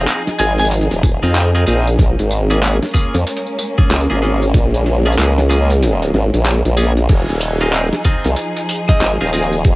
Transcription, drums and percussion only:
0.07 clap, closed hi-hat, tambourine
0.27 snare, closed hi-hat, tambourine
0.39 tambourine
0.59 closed hi-hat, tambourine
0.60 tambourine
0.65 closed hi-hat, tambourine
0.71 closed hi-hat, tambourine
0.78 closed hi-hat, tambourine
0.82 tambourine
0.91 closed hi-hat, tambourine
1.03 kick, snare, tambourine
1.23 tambourine
1.35 clap, closed hi-hat, tambourine
1.55 tambourine
1.67 tambourine
1.87 tambourine
1.99 kick, closed hi-hat, tambourine
2.19 closed hi-hat, tambourine
2.31 tambourine
2.51 closed hi-hat, tambourine
2.63 clap, closed hi-hat, tambourine
2.83 snare, closed hi-hat, tambourine
2.86 closed hi-hat
2.89 closed hi-hat
2.91 kick, closed hi-hat, tambourine
3.15 closed hi-hat, tambourine
3.27 closed hi-hat, tambourine
3.37 closed hi-hat
3.47 tambourine
3.59 tambourine
3.78 kick
3.91 clap, closed hi-hat, tambourine
4.01 tambourine
4.23 tambourine
4.42 tambourine
4.54 kick, closed hi-hat, tambourine
4.74 closed hi-hat, tambourine
4.86 tambourine
5.06 closed hi-hat
5.12 tambourine
5.19 clap, closed hi-hat, tambourine
5.38 snare, closed hi-hat, tambourine
5.50 clap, tambourine
5.70 closed hi-hat, tambourine
5.82 closed hi-hat, tambourine
6.02 closed hi-hat, tambourine
6.14 snare
6.34 closed hi-hat, tambourine
6.46 clap, closed hi-hat, tambourine
6.65 closed hi-hat, tambourine
6.77 tambourine
6.97 closed hi-hat
7.09 kick, closed hi-hat, tambourine, crash
7.29 closed hi-hat, tambourine
7.41 tambourine
7.61 closed hi-hat, tambourine
7.73 clap, closed hi-hat, tambourine
7.93 snare, closed hi-hat, tambourine
8.04 kick, tambourine
8.24 closed hi-hat, tambourine
8.36 closed hi-hat, tambourine
8.56 closed hi-hat, tambourine
8.69 tambourine
8.89 kick, tambourine
9.01 clap, closed hi-hat, tambourine
9.21 tambourine
9.27 tambourine
9.33 tambourine
9.52 tambourine
9.64 kick, closed hi-hat, tambourine

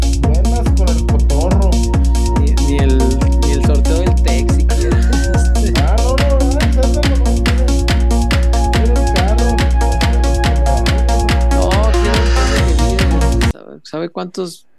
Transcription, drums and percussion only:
0.02 open hi-hat
0.13 closed hi-hat
0.23 kick, closed hi-hat
0.35 closed hi-hat
0.45 open hi-hat
0.56 closed hi-hat
0.66 kick, closed hi-hat
0.77 closed hi-hat
0.87 open hi-hat
0.98 closed hi-hat
1.09 kick, closed hi-hat
1.20 closed hi-hat
1.30 open hi-hat
1.41 closed hi-hat
1.51 kick, closed hi-hat
1.62 closed hi-hat
1.72 open hi-hat
1.83 closed hi-hat
1.94 kick, closed hi-hat
2.05 closed hi-hat
2.15 open hi-hat
2.26 closed hi-hat
2.36 kick, closed hi-hat
2.47 closed hi-hat
2.57 open hi-hat
2.68 closed hi-hat
2.79 kick, closed hi-hat
2.90 closed hi-hat
3.00 open hi-hat
3.11 closed hi-hat
3.21 kick, closed hi-hat
3.32 closed hi-hat
3.42 open hi-hat
3.53 closed hi-hat
3.64 kick, closed hi-hat
3.75 closed hi-hat
3.85 open hi-hat
3.96 closed hi-hat
4.06 kick, closed hi-hat
4.17 closed hi-hat
4.28 open hi-hat
4.39 closed hi-hat
4.49 kick, closed hi-hat
4.60 closed hi-hat
4.70 open hi-hat
4.81 closed hi-hat
4.91 kick, closed hi-hat
5.02 closed hi-hat
5.13 open hi-hat
5.24 closed hi-hat
5.34 kick, closed hi-hat
5.45 closed hi-hat
5.55 open hi-hat
5.66 closed hi-hat
5.77 kick, clap, closed hi-hat
5.88 closed hi-hat
5.98 open hi-hat
6.09 closed hi-hat
6.19 kick, clap, closed hi-hat
6.30 closed hi-hat
6.40 open hi-hat
6.51 closed hi-hat
6.62 kick, clap, closed hi-hat
6.72 closed hi-hat
6.83 open hi-hat
6.94 closed hi-hat
7.04 kick, clap, closed hi-hat
7.15 closed hi-hat
7.26 open hi-hat
7.37 closed hi-hat
7.47 kick, clap, closed hi-hat
7.58 closed hi-hat
7.68 open hi-hat
7.79 closed hi-hat
7.89 kick, clap, closed hi-hat
8.00 closed hi-hat
8.11 open hi-hat
8.22 closed hi-hat
8.32 kick, clap, closed hi-hat
8.43 closed hi-hat
8.53 open hi-hat
8.64 closed hi-hat
8.75 kick, clap, closed hi-hat
8.85 closed hi-hat
8.96 open hi-hat
9.07 closed hi-hat
9.17 kick, clap, closed hi-hat
9.28 closed hi-hat
9.38 open hi-hat
9.49 closed hi-hat
9.60 kick, clap, closed hi-hat
9.71 closed hi-hat
9.81 open hi-hat
9.92 closed hi-hat
10.02 kick, clap, closed hi-hat
10.13 closed hi-hat
10.24 open hi-hat
10.34 closed hi-hat
10.45 kick, clap, closed hi-hat
10.56 closed hi-hat
10.66 open hi-hat
10.77 closed hi-hat
10.87 kick, clap, closed hi-hat
10.98 closed hi-hat
11.09 open hi-hat
11.20 closed hi-hat
11.30 kick, clap, closed hi-hat
11.41 closed hi-hat
11.51 open hi-hat
11.62 closed hi-hat
11.72 kick, clap, closed hi-hat
11.83 closed hi-hat
11.94 open hi-hat
12.05 closed hi-hat
12.15 kick, clap, closed hi-hat
12.26 closed hi-hat
12.36 open hi-hat
12.47 closed hi-hat
12.57 kick, clap, closed hi-hat, mid tom, crash, ride
12.68 closed hi-hat, ride
12.79 mid tom, open hi-hat, ride
12.90 closed hi-hat, ride
13.00 kick, clap, closed hi-hat, mid tom, ride
13.11 closed hi-hat, ride
13.21 mid tom, open hi-hat, ride
13.32 closed hi-hat, ride
13.42 kick, clap, closed hi-hat, mid tom, ride

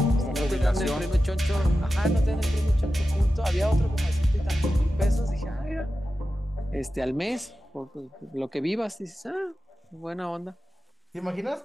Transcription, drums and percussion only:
0.10 kick, shaker
0.36 open hi-hat, shaker
0.50 shaker
0.62 kick, shaker
0.87 open hi-hat, shaker
1.02 shaker
1.12 kick, shaker
1.38 open hi-hat, shaker
1.54 shaker
1.65 kick, shaker
1.91 open hi-hat, shaker
2.05 shaker
2.17 kick, shaker
2.42 open hi-hat, shaker
2.57 shaker
2.68 kick, shaker
2.94 open hi-hat, shaker
3.08 shaker
3.20 kick, shaker
3.45 open hi-hat, shaker
3.60 shaker
3.72 kick, shaker
3.98 open hi-hat, shaker
4.12 shaker
4.23 kick, open hi-hat, shaker
4.50 open hi-hat, shaker
4.63 shaker
4.75 kick, shaker
5.01 kick, shaker
5.16 shaker

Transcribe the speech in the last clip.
Como no te dan el premio choncho, ajá, no te dan el premio choncho junto. Había otro como de ciento y tantos mil pesos. Dije, ah, mira, este, al mes, por lo que vivas, dices, ah, buena onda. ¿Te imaginas?